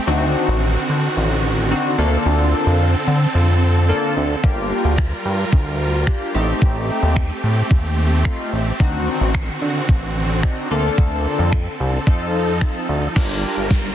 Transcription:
Already playing: supersaw synth C4
0.07 analog synth bass D2, supersaw synth D3 D#3 F#4, analog polysynth C4 D4 D#4 F#4
0.48 analog synth bass A1
0.89 analog synth bass D3
1.17 analog synth bass A1
1.71 analog polysynth C4 D4 D#4 F#4
1.98 analog synth bass D2, analog polysynth A#3 D4 F4 A4, supersaw synth C4 A4
2.26 analog synth bass D2
2.67 analog synth bass F2
3.07 analog synth bass D3
3.35 analog synth bass F2
3.89 analog polysynth A#3 D4 F4 A4
4.16 analog synth bass D2
4.43 analog synth bass G1, analog polysynth A#3 D4 F4 G4, supersaw synth F4 A#4, kick
4.85 analog synth bass D2
4.98 finger snap, kick
5.25 analog synth bass G2
5.53 analog synth bass D2, kick
6.07 analog polysynth A#3 D4 F4 G4, finger snap, kick
6.34 analog synth bass A1, analog polysynth A3 C4 D#4 G4, supersaw synth A3 C4 G4
6.62 analog synth bass A1, kick
7.03 analog synth bass D#2
7.16 finger snap, kick
7.44 analog synth bass A2
7.71 analog synth bass D#2, kick
8.25 analog polysynth A3 C4 D#4 F4, finger snap, kick
8.53 analog synth bass A1
8.80 analog synth bass D2, supersaw synth D3 D#3 F#4, analog polysynth C4 D4 D#4 F#4, kick
9.21 analog synth bass A1
9.34 finger snap, kick
9.62 analog synth bass D3
9.89 analog synth bass A1, kick
10.43 analog polysynth C4 D4 D#4 F#4, finger snap, kick
10.71 analog synth bass D2, analog polysynth A#3 D4 F4 A4, supersaw synth A4
10.98 analog synth bass D2, kick
11.39 analog synth bass F2
11.52 finger snap, kick
11.80 analog synth bass C2
12.07 analog synth bass F2, supersaw synth F3 A4, analog polysynth C4 D#4 F4 A4, kick
12.61 analog polysynth C4 D#4 F4 A4, finger snap, kick
12.89 analog synth bass D2
13.16 analog synth bass G1, supersaw synth G3 F4 A#4, analog polysynth D4 F4 G4 A#4, kick, snare, crash
13.57 analog synth bass G1
13.71 kick, snare

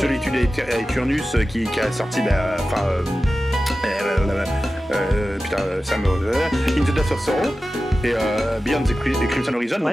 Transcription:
Already playing: upright bass B1
0.00 tenor saxophone D#4
0.25 upright bass A#1, clean electric guitar B3 F#4 G#4, tenor saxophone C#4, closed hi-hat
0.43 upright bass G#1, tenor saxophone B3, kick
0.71 upright bass A#1, clean electric guitar B3 F#4 G#4, closed hi-hat
0.83 tenor saxophone A#3
0.89 upright bass B1, tenor saxophone B3, cross-stick
1.18 upright bass F#1, clean electric guitar B3 F#4 G#4, closed hi-hat
1.37 upright bass E1, kick
1.65 clean electric guitar B3 D#4 G#4, tenor saxophone G#4, closed hi-hat
1.83 upright bass B1, tenor saxophone F#4, cross-stick
2.13 clean electric guitar B3 D#4 G#4, tenor saxophone E4, closed hi-hat
2.31 upright bass G#1, tenor saxophone D#4, kick
2.58 upright bass F#1, clean electric guitar B3 D#4 G#4, closed hi-hat
2.68 tenor saxophone F#4
2.76 upright bass E1, tenor saxophone G#4, cross-stick
3.06 upright bass B1, clean electric guitar B3 D#4 G#4, closed hi-hat
3.23 upright bass C#2, tenor saxophone A#4, kick
3.52 clean electric guitar B3 E4 G#4, tenor saxophone B4, closed hi-hat
3.70 upright bass D#2, cross-stick
3.99 clean electric guitar B3 E4 G#4, tenor saxophone G#4, closed hi-hat
4.17 upright bass E2, tenor saxophone E4, kick
4.45 upright bass C#2, clean electric guitar B3 E4 G#4, closed hi-hat
4.64 upright bass D#2, cross-stick
4.93 upright bass C#2, clean electric guitar B3 E4 G#4, tenor saxophone D#4, closed hi-hat
5.11 upright bass D#2, kick
5.39 clean electric guitar A#3 C#4 G4, closed hi-hat
5.57 upright bass C#2, cross-stick
5.87 clean electric guitar A#3 C#4 G4, tenor saxophone A#4, closed hi-hat
6.05 upright bass E2, tenor saxophone G4, kick
6.33 upright bass D#2, clean electric guitar A#3 C#4 G4, tenor saxophone B4, closed hi-hat
6.51 upright bass C#2, tenor saxophone A#4, snare
6.67 snare
6.80 upright bass G1, clean electric guitar A#3 C#4 G4, tenor saxophone G4, floor tom
6.98 upright bass G#1, tenor saxophone B4, kick, splash
7.26 upright piano B3 D#4 F#4 G#4, clean electric guitar B3 F#4 G#4, tenor saxophone F#4, closed hi-hat
7.44 upright bass F#1, tenor saxophone G#4, cross-stick
7.62 tenor saxophone F#4
7.73 upright piano B3 D#4 F#4 G#4, clean electric guitar B3 F#4 G#4, closed hi-hat
7.92 upright bass A#1, kick
8.20 upright bass G#1, clean electric guitar B3 F#4 G#4, upright piano B3 D#4 F#4 G#4, closed hi-hat
8.38 upright bass F#1, upright piano F#4 G#4, cross-stick
8.67 upright bass B1, clean electric guitar B3 F#4 G#4, upright piano B3 D#4 F#4 G#4, closed hi-hat
8.85 upright bass C#2, tenor saxophone G#4, kick
9.13 clean electric guitar B3 E4 G#4, upright piano B3 C#4 E4 G#4, closed hi-hat
9.32 upright bass B1, cross-stick

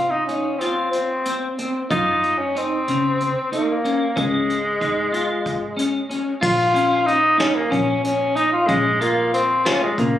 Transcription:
Already playing: double bass C2, tenor saxophone F4
0.10 tenor saxophone D#4
0.26 tenor saxophone C#4, clean electric guitar D#4, closed hi-hat
0.59 tenor saxophone C4, clean electric guitar F4, closed hi-hat
0.91 tenor saxophone C4, closed hi-hat
1.25 clean electric guitar C4, closed hi-hat
1.58 clean electric guitar C4, closed hi-hat
1.90 double bass F#2, tenor saxophone D#4, clean electric guitar F4, kick, closed hi-hat
2.23 closed hi-hat
2.39 tenor saxophone C#4
2.55 tenor saxophone C4, clean electric guitar D#4, closed hi-hat
2.88 clean electric guitar C#3, closed hi-hat
3.20 closed hi-hat
3.52 tenor saxophone A#3, clean electric guitar D#4, closed hi-hat
3.84 clean electric guitar C#4, closed hi-hat
4.16 double bass C#2, tenor saxophone G#3, clean electric guitar C#4, kick, closed hi-hat
4.50 closed hi-hat
4.80 clean electric guitar D#4, kick, closed hi-hat
5.12 clean electric guitar F4, closed hi-hat
5.46 kick, closed hi-hat
5.77 clean electric guitar C#4, closed hi-hat
6.09 clean electric guitar C#4, closed hi-hat
6.41 double bass A#1, clean electric guitar F4, tenor saxophone F4, kick, crash
6.74 clean electric guitar C#4, closed hi-hat
7.06 tenor saxophone D#4, closed hi-hat
7.38 tenor saxophone C#4, clean electric guitar D#4, snare, closed hi-hat
7.55 tenor saxophone A#3
7.70 double bass A#1, clean electric guitar C#4, tenor saxophone C#4, kick, closed hi-hat
8.04 tenor saxophone C#4, closed hi-hat
8.35 clean electric guitar D#4, tenor saxophone D#4, closed hi-hat
8.52 tenor saxophone F4
8.67 double bass A#1, tenor saxophone G#3, clean electric guitar C#4, kick, closed hi-hat
9.01 tenor saxophone A#3, clean electric guitar F4, closed hi-hat
9.34 tenor saxophone C4, closed hi-hat
9.65 tenor saxophone C#4, clean electric guitar F4, snare, closed hi-hat
9.83 tenor saxophone G#3
9.98 double bass A#2, clean electric guitar C#3, tenor saxophone A#3, kick, closed hi-hat

